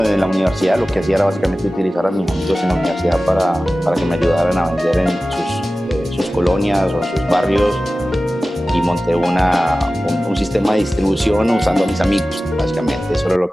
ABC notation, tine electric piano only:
X:1
M:4/4
L:1/16
Q:1/4=108
K:Ebdor
V:1 name="Tine electric piano"
[B,DEGA]3 z [B,DEGA]4 [B,CDEGA]4 [B,DEGA]4 | [G,DEFB]4 [G,DEFB]4 [F,G,DEFB]4 [=A,D=D^F=A=B]4 | [B,CDFAd]4 [B,CDFAd]4 [B,DFAd]4 [B,DFAc]2 [B,CEGc]2- | [B,CEGc]3 z [B,CEG_c=c]4 [B,CEGc]4 [B,CEGe]2 [B,DFAc]2- |
[B,DFAc]3 z [B,DFAc]4 [B,DFAc]4 [B,DFAc]4 | [B,EFGd]4 [B,EFGd]4 [B,EFGd]4 [=B,=D^F=Ac_d]4 |]